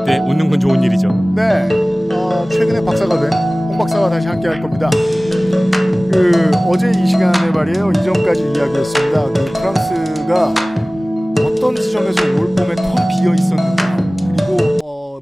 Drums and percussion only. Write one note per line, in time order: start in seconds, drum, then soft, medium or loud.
4.92 kick loud
4.92 closed hi-hat medium
4.92 crash medium
5.13 closed hi-hat medium
5.32 closed hi-hat medium
5.73 clap loud
5.73 closed hi-hat medium
5.93 kick medium
6.13 kick medium
6.13 closed hi-hat medium
6.33 closed hi-hat medium
6.53 kick loud
6.53 closed hi-hat medium
6.74 closed hi-hat medium
6.94 closed hi-hat medium
7.34 clap loud
7.34 closed hi-hat medium
7.54 kick medium
7.75 closed hi-hat medium
7.94 kick medium
7.94 closed hi-hat medium
8.15 kick loud
8.15 closed hi-hat medium
8.35 closed hi-hat medium
8.55 closed hi-hat medium
8.95 clap loud
8.95 closed hi-hat medium
9.15 kick medium
9.35 kick medium
9.35 closed hi-hat medium
9.55 closed hi-hat medium
9.76 kick loud
9.76 closed hi-hat medium
9.96 closed hi-hat soft
10.06 closed hi-hat medium
10.16 closed hi-hat medium
10.56 clap loud
10.56 closed hi-hat medium
10.76 kick medium
11.37 kick loud
11.37 closed hi-hat medium
11.57 closed hi-hat medium
11.77 closed hi-hat medium
12.17 clap loud
12.17 closed hi-hat medium
12.37 kick medium
12.57 kick medium
12.57 closed hi-hat medium
12.77 closed hi-hat medium
12.98 kick loud
12.98 closed hi-hat medium
13.18 closed hi-hat medium
13.38 closed hi-hat medium
13.78 clap loud
13.78 closed hi-hat medium
13.98 kick medium
14.18 closed hi-hat medium
14.38 kick medium
14.38 closed hi-hat medium
14.59 kick loud
14.59 closed hi-hat medium